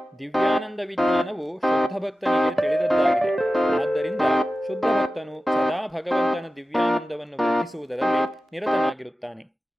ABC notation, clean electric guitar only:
X:1
M:4/4
L:1/8
Q:1/4=188
K:Cdor
V:1 name="Clean electric guitar"
z8 | z8 | [ce]3 [df] [Gd] [Ac]2 [Ac]- | [Ac]6 z2 |
z8 | z8 | z8 |]